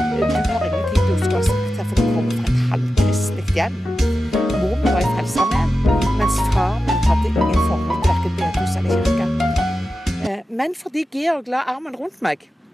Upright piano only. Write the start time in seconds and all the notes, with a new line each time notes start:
Already playing: F#5
0.11 A#4
0.22 D#5
0.35 F#5
0.49 F5
0.61 D#5
0.73 C#5
0.84 C5
0.97 B4
1.11 D#4
1.22 F#4
1.35 A#4
1.49 B4
1.97 G#3 B3 D#4 F4
2.97 G#3 B3 D#4 G#4
3.85 F#4
4.01 A#4
4.33 G#3 A#3 C#4 D#4 C#5
4.54 D#5
4.83 G#3 A#3 C#4 F4 F#5
5.04 A#5
5.38 C#6
5.55 B5
5.85 G#3 B3 D#4 F4 A#5
6.07 B5
6.21 C#6
6.38 A#5
6.56 G#5
6.89 A5
7.06 A#5
7.36 F#3 A#3 C#4 D#4
7.41 B5
7.56 C#6
7.90 B5
8.02 A5
8.07 A#5
8.41 G#5
8.57 F#5
8.88 F#3 A#3 C#4 F4 A#4
9.06 C#5
9.40 F5
9.53 F5
9.58 F#5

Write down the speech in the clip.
du har ingenting du skulle ha sagt her, for du kommer fra et halvkristelig hjem. Mor mi var i Frelsesarmeen, mens far min hadde ingen forhold til verken bedehus eller kirke. Eh, men fordi Georg la armen rundt meg